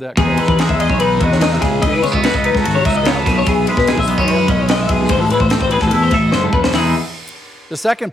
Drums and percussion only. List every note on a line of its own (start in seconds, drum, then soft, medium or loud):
0.17 kick medium
0.17 ride medium
0.37 ride medium
0.48 kick medium
0.59 snare medium
0.59 ride medium
0.69 kick medium
0.80 ride medium
0.90 kick medium
1.00 ride medium
1.21 kick medium
1.21 ride medium
1.32 snare soft
1.41 snare loud
1.41 ride medium
1.53 snare soft
1.62 kick medium
1.62 snare soft
1.62 ride medium
1.82 kick medium
1.82 ride medium
2.03 ride medium
2.13 kick medium
2.24 snare medium
2.24 ride medium
2.34 kick medium
2.44 ride medium
2.55 kick medium
2.55 snare soft
2.65 ride medium
2.85 kick medium
2.85 ride medium
3.05 snare loud
3.05 ride medium
3.26 kick medium
3.26 snare soft
3.26 ride medium
3.46 kick medium
3.46 ride medium
3.67 ride medium
3.77 kick medium
3.77 snare soft
3.87 snare medium
3.87 ride medium
3.98 kick medium
4.08 ride medium
4.18 kick medium
4.28 ride medium
4.48 kick medium
4.48 ride medium
4.69 snare medium
4.69 ride medium
4.89 kick medium
4.89 ride medium
5.09 kick loud
5.09 ride medium
5.30 ride medium
5.40 kick medium
5.50 snare medium
5.50 ride medium
5.61 kick medium
5.71 ride medium
5.81 kick medium
5.81 snare soft
5.91 ride medium
6.11 kick medium
6.11 ride medium
6.32 snare medium
6.53 kick medium
6.64 snare medium
6.73 snare medium
6.73 open hi-hat medium